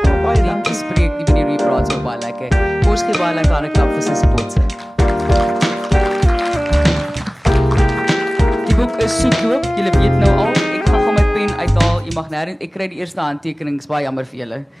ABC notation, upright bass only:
X:1
M:4/4
L:1/16
Q:"Swing 16ths" 1/4=97
K:Eb
V:1 name="Upright bass" clef=bass
E,,3 z8 D,,2 z3 | E,,3 z8 A,, z4 | E,,3 z8 D,,2 z3 | C,,3 z8 F,, z4 |
F,,,3 z8 A,,,2 z3 |]